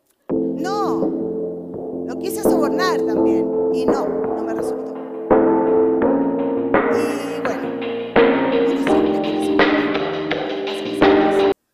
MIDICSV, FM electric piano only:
0, 0, Header, 1, 2, 480
1, 0, Start_track
1, 0, Key_signature, -1, "major"
1, 0, Tempo, 714286
1, 209, Time_signature, 4, 2, 24, 8
1, 7742, End_track
2, 0, Start_track
2, 0, Title_t, "FM electric piano"
2, 0, Program_c, 0, 5
2, 198, Note_on_c, 0, 53, 61
2, 202, Note_on_c, 0, 57, 56
2, 209, Note_on_c, 0, 60, 58
2, 212, Note_on_c, 0, 64, 58
2, 219, Note_on_c, 0, 69, 72
2, 321, Control_c, 0, 64, 127
2, 1616, Note_off_c, 0, 53, 0
2, 1617, Note_off_c, 0, 57, 0
2, 1621, Note_off_c, 0, 60, 0
2, 1623, Note_off_c, 0, 64, 0
2, 1626, Note_off_c, 0, 69, 0
2, 1644, Note_on_c, 0, 53, 73
2, 1647, Note_on_c, 0, 57, 65
2, 1648, Note_on_c, 0, 60, 67
2, 1651, Note_on_c, 0, 64, 67
2, 1653, Note_on_c, 0, 69, 79
2, 2099, Note_off_c, 0, 53, 0
2, 2100, Note_off_c, 0, 57, 0
2, 2101, Note_off_c, 0, 60, 0
2, 2102, Note_off_c, 0, 64, 0
2, 2103, Note_off_c, 0, 69, 0
2, 2116, Note_on_c, 0, 53, 67
2, 2122, Note_on_c, 0, 57, 58
2, 2126, Note_on_c, 0, 60, 59
2, 2130, Note_on_c, 0, 64, 60
2, 2134, Note_on_c, 0, 69, 71
2, 3534, Note_off_c, 0, 53, 0
2, 3537, Note_off_c, 0, 57, 0
2, 3540, Note_off_c, 0, 60, 0
2, 3542, Note_off_c, 0, 64, 0
2, 3544, Note_off_c, 0, 69, 0
2, 3563, Note_on_c, 0, 53, 72
2, 3565, Note_on_c, 0, 57, 69
2, 3568, Note_on_c, 0, 60, 71
2, 3570, Note_on_c, 0, 64, 68
2, 3573, Note_on_c, 0, 69, 82
2, 4018, Note_off_c, 0, 53, 0
2, 4019, Note_off_c, 0, 57, 0
2, 4021, Note_off_c, 0, 60, 0
2, 4022, Note_off_c, 0, 64, 0
2, 4023, Note_off_c, 0, 69, 0
2, 4037, Note_on_c, 0, 53, 68
2, 4043, Note_on_c, 0, 58, 60
2, 4047, Note_on_c, 0, 60, 60
2, 4052, Note_on_c, 0, 61, 61
2, 4056, Control_c, 0, 64, 0
2, 4057, Note_on_c, 0, 70, 71
2, 4192, Control_c, 0, 64, 127
2, 5455, Note_off_c, 0, 53, 0
2, 5458, Note_off_c, 0, 58, 0
2, 5460, Note_off_c, 0, 60, 0
2, 5463, Note_off_c, 0, 61, 0
2, 5465, Note_off_c, 0, 70, 0
2, 5482, Note_on_c, 0, 53, 75
2, 5486, Note_on_c, 0, 58, 70
2, 5488, Note_on_c, 0, 60, 69
2, 5489, Note_on_c, 0, 61, 69
2, 5493, Note_on_c, 0, 70, 80
2, 5938, Note_off_c, 0, 53, 0
2, 5940, Note_off_c, 0, 58, 0
2, 5940, Note_off_c, 0, 60, 0
2, 5941, Note_off_c, 0, 61, 0
2, 5943, Note_off_c, 0, 70, 0
2, 5956, Note_on_c, 0, 53, 70
2, 5962, Note_on_c, 0, 57, 61
2, 5966, Note_on_c, 0, 62, 64
2, 5972, Note_on_c, 0, 63, 63
2, 5977, Note_on_c, 0, 67, 74
2, 5978, Control_c, 0, 64, 0
2, 6116, Control_c, 0, 64, 127
2, 7375, Note_off_c, 0, 53, 0
2, 7378, Note_off_c, 0, 57, 0
2, 7380, Note_off_c, 0, 62, 0
2, 7383, Note_off_c, 0, 63, 0
2, 7385, Note_off_c, 0, 67, 0
2, 7400, Note_on_c, 0, 53, 79
2, 7401, Note_on_c, 0, 57, 75
2, 7404, Note_on_c, 0, 62, 71
2, 7408, Note_on_c, 0, 63, 72
2, 7410, Note_on_c, 0, 67, 84
2, 7742, Note_off_c, 0, 53, 0
2, 7742, Note_off_c, 0, 57, 0
2, 7742, Note_off_c, 0, 62, 0
2, 7742, Note_off_c, 0, 63, 0
2, 7742, Note_off_c, 0, 67, 0
2, 7742, End_track
0, 0, End_of_file